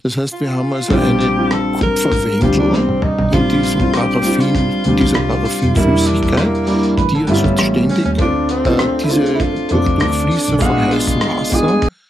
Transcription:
0.32 tenor saxophone F4
0.88 fingered electric bass A#1, grand piano G3 C4 D4 F4, kick, closed hi-hat
0.93 tenor saxophone G4
1.21 closed hi-hat
1.35 grand piano G3 C4 D4 F4
1.51 tenor saxophone A4, cross-stick, closed hi-hat
1.81 tenor saxophone A#4, kick, closed hi-hat
2.12 kick, closed hi-hat
2.41 fingered electric bass D2, grand piano G3 C4 D4 G4, tenor saxophone F4, kick, closed hi-hat
2.59 tenor saxophone D4
2.73 fingered electric bass C2, tenor saxophone C4, snare
2.89 high tom
3.02 tenor saxophone D#4, mid tom
3.19 fingered electric bass B1, floor tom
3.32 fingered electric bass A#1, grand piano G3 C4 D4 F4, tenor saxophone F4, kick, closed hi-hat
3.63 closed hi-hat
3.79 grand piano G3 C4 D4 F4, kick, closed hi-hat
3.94 tenor saxophone G4, cross-stick, closed hi-hat
4.11 closed hi-hat
4.23 grand piano G3 C4 D4 F4, closed hi-hat
4.40 tenor saxophone F4, closed hi-hat
4.55 kick, closed hi-hat
4.84 fingered electric bass D2, grand piano G3 C4 D4 G4, closed hi-hat
5.00 tenor saxophone F4, kick, closed hi-hat
5.14 fingered electric bass C2, cross-stick, closed hi-hat
5.33 closed hi-hat
5.45 open hi-hat
5.62 fingered electric bass F1, closed hi-hat
5.76 fingered electric bass E1, grand piano G3 A#3 D4 E4, tenor saxophone E4, kick, closed hi-hat
6.06 tenor saxophone D4, closed hi-hat
6.23 kick, closed hi-hat
6.37 tenor saxophone A#3, cross-stick, closed hi-hat
6.55 closed hi-hat
6.67 grand piano G3 A#3 D4 E4, clean electric guitar D5, closed hi-hat
6.83 closed hi-hat
6.97 fingered electric bass A1, clean electric guitar B4, kick, closed hi-hat
7.15 clean electric guitar C#4 A4, closed hi-hat
7.27 fingered electric bass G1, grand piano G3 B3 F4 E5, clean electric guitar B3 G4, closed hi-hat
7.35 grand piano C#4
7.44 clean electric guitar A3 F4, kick, closed hi-hat
7.58 fingered electric bass A1, cross-stick, closed hi-hat
7.75 cross-stick
7.89 tenor saxophone C#4, open hi-hat
8.05 fingered electric bass D#2, tenor saxophone C#4, closed hi-hat
8.18 fingered electric bass D2, grand piano A3 C4 D4 F4, tenor saxophone D4, kick, closed hi-hat
8.49 tenor saxophone C4, closed hi-hat
8.64 grand piano A3 C4 D4 F4, kick, closed hi-hat
8.79 cross-stick, closed hi-hat
9.04 grand piano A3, tenor saxophone E4
9.09 grand piano C4 D4 F4, tenor saxophone F4, closed hi-hat
9.26 closed hi-hat
9.34 tenor saxophone E4
9.40 tenor saxophone F4, kick, closed hi-hat
9.56 closed hi-hat
9.69 fingered electric bass F2, grand piano A3 C4 D4 F4, tenor saxophone D4, closed hi-hat
9.86 kick, closed hi-hat
10.00 fingered electric bass D2, cross-stick, closed hi-hat
10.18 closed hi-hat
10.31 open hi-hat
10.48 fingered electric bass B1, closed hi-hat
10.59 fingered electric bass A#1, grand piano G#3 B3 D4 F5, tenor saxophone F#4, kick, closed hi-hat
10.91 tenor saxophone F4, closed hi-hat
11.07 kick, closed hi-hat
11.21 cross-stick, closed hi-hat
11.50 grand piano G#3 B3 D4 F4, kick, closed hi-hat
11.54 tenor saxophone G#4
11.68 closed hi-hat
11.82 kick, closed hi-hat

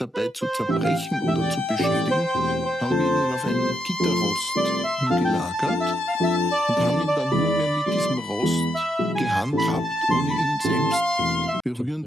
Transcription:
0.15 bandoneon B4
0.42 bandoneon C5
0.68 upright piano A1 A2 E3 A3 C4 G4, bandoneon E5, violin G5
0.84 bandoneon F5
1.13 bandoneon G5
1.22 upright piano E1 E2 E3 A3 C4 G4
1.28 bandoneon E5
1.41 bandoneon D5
1.69 bandoneon E5
1.79 upright piano A1 A2 E3 A3 C4 G4
1.84 bandoneon D5
2.11 bandoneon C5
2.34 upright piano E1 E2 E3 A3 C4 G4
2.65 bandoneon C5
2.90 upright piano F2 F3 A3 C4 A4, violin A5
3.45 upright piano C2 C3 F3 A3 C4 A4, violin C6
4.00 upright piano F2 F3 A3 C4 A4
4.55 upright piano C2 C3 F3 A3 C4 A4, bandoneon D5
4.84 bandoneon E5
5.10 upright piano F2 F3 C4 D4 A4, bandoneon F5, violin A5
5.25 bandoneon G5
5.54 bandoneon A5
5.65 upright piano F2 F3 C4 D4 A4, bandoneon F5
5.81 bandoneon E5
6.08 bandoneon F5
6.20 upright piano F2 F3 C4 D4 A4, bandoneon E5
6.52 bandoneon D5
6.76 upright piano F2 F3 C4 D4 A4
7.08 bandoneon D5
7.31 upright piano E2 E3 G#3 B3 G#4, violin B5
7.86 upright piano B1 B2 E3 G#3 B3 G#4, violin C6
8.17 violin B5
8.42 upright piano E2 E3 G#3 B3 G#4
8.75 bandoneon E5
8.99 upright piano B1 B2 E3 G#3 B3 G#4
9.15 bandoneon G#5
9.43 bandoneon C6
9.53 upright piano A1 A2 E3 A3 C4 A4, violin A5
9.58 bandoneon B5
9.84 bandoneon A5
10.08 upright piano E1 E2 E3 A3 C4 A4, bandoneon C6
10.30 bandoneon B5
10.38 bandoneon A5
10.62 upright piano A1 A2 E3 A3 C4 A4, violin C6
10.92 bandoneon F5
11.19 upright piano E1 E2 E3 A3 C4 A4
11.48 bandoneon E5
11.54 upright piano B1

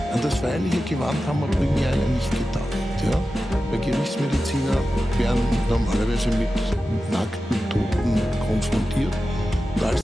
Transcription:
Already playing: upright bass D#2, upright piano F3 C4 D#4 G#4, harp F3 G#3 C4, string section F3 G#3 D#4, soft synth lead F5
0.15 snare, darbuka tek
0.28 upright piano F3 C4, harp G#3, ride
0.32 upright piano D#4, kick, darbuka tek, darbuka dum
0.37 upright piano G4
0.55 darbuka tek
0.72 snare, ride, darbuka tek
1.11 harp C4, snare, ride, darbuka tek
1.35 darbuka tek, darbuka dum
1.48 upright piano G3 C#4, string section G4 A#4
1.52 upright bass F1, harp F3, upright piano D#4, soft synth lead C#5, kick, ride, darbuka tek
1.57 upright piano A#4
1.75 snare
1.93 ride, darbuka tek
2.16 darbuka tek
2.31 harp F3, snare, ride, darbuka tek
2.71 harp G3, ride, darbuka tek
2.95 darbuka tek, darbuka dum
3.12 kick, ride, darbuka tek
3.35 snare, darbuka tek
3.50 upright piano G3 D#4, harp C4, kick, ride, darbuka tek
3.55 upright piano A#4
3.74 soft synth lead C#5, darbuka tek
3.91 harp F3, upright piano G3 D#4, snare, ride, darbuka tek
3.95 upright piano A#4
4.16 snare
4.32 upright bass D#2, snare, open hi-hat, darbuka tek
4.54 ride, darbuka tek
4.68 harp F3, upright piano G3
4.73 upright bass F1, upright piano D#4, kick, ride, darbuka tek
4.77 upright piano A#4
4.96 snare
5.12 harp G3, ride, darbuka tek
5.35 snare, darbuka tek
5.52 snare, ride, darbuka tek
5.75 kick
5.92 harp C4, snare, ride, darbuka tek
6.15 soft synth lead D#5, snare, darbuka tek
6.32 harp F3, ride, darbuka tek
6.55 snare, darbuka tek
6.68 upright piano G3, kick
6.72 upright bass F2, upright piano D#4, ride, darbuka tek, darbuka dum
6.77 upright piano G4
6.94 darbuka tek
7.11 harp F3, snare, ride, darbuka tek
7.51 harp G3, snare, ride, darbuka tek
7.74 upright bass D#2, darbuka tek, darbuka dum
7.89 upright piano F3 C4, harp F3, string section G#3 D#4, kick, ride, darbuka tek
7.93 upright bass F1, upright piano D#4, soft synth lead D#5
7.98 upright piano G#4
8.15 snare
8.32 harp G#3, ride, darbuka tek
8.55 darbuka tek
8.72 snare, ride, darbuka tek
9.12 harp C4, ride, darbuka tek
9.35 darbuka tek, darbuka dum
9.52 harp F3, kick, ride, darbuka tek
9.76 snare, darbuka tek
9.91 upright piano F3 C4 D#4, kick, ride, darbuka tek
9.95 upright piano G#4

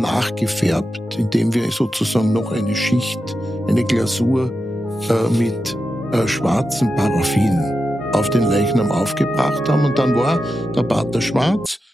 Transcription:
Already playing: tuba G#2, euphonium C4, trombone C4, french horn section D#4, flugelhorn G#4
0.59 flugelhorn G#4
1.08 flugelhorn A#4
1.56 flugelhorn C5
1.99 tuba G#2, trombone D#3, french horn section C4, euphonium C4, flugelhorn D#5
2.42 flugelhorn C#5
2.82 flugelhorn C5
3.20 tuba G2, french horn section D#4, flugelhorn A#4
3.63 flugelhorn C5
4.03 flugelhorn A#4
4.42 tuba G#2, trombone F3, euphonium G#3, french horn section D#4
4.84 flugelhorn G#4
5.25 flugelhorn A#4
5.63 tuba C2, trombone D#3, euphonium G3, french horn section D#4, flugelhorn C5
6.03 flugelhorn D#5
6.40 flugelhorn F5
6.79 tuba C#2, trombone C#3, euphonium F3, french horn section G#4, flugelhorn G#5
7.19 flugelhorn G5
7.60 flugelhorn F5
7.98 tuba C2, trombone D#3, euphonium G#3, flugelhorn D#5
8.39 flugelhorn F5
8.76 flugelhorn D#5
9.17 tuba C#2, euphonium G#3, french horn section G#4
9.56 flugelhorn C#5
9.95 flugelhorn D#5
10.35 tuba A#1, euphonium A#3, french horn section G4, flugelhorn C#5
10.75 euphonium C4
11.13 euphonium C#4
11.53 tuba G#1, trombone F3, euphonium C4, french horn section G#4, flugelhorn C5

